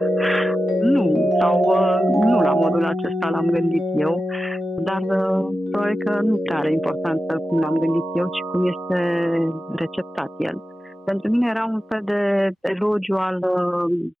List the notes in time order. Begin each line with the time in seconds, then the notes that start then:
Already playing: F#3 D#4 F#4 G#4 A#4 B4 C#5 D#5
0.07 F#3
0.38 F#4
0.68 F#3 F4 G#4 C#5
0.99 F#4
1.16 D#5
1.31 F#3 F5
1.64 F#4 F#5
1.97 F#3
2.14 G#5
2.29 F#4 D#5
2.63 F#3 F#5
3.02 F#4
3.39 F#3
3.78 F#4 C#5
4.18 F#3
4.61 F#4
5.03 F#3 A#4
5.34 C#4
5.66 F#4
6.00 A#4
6.34 C#5
6.71 D#5
7.08 F#5
7.50 A#5
7.89 C#6
8.33 D#6
8.76 F#5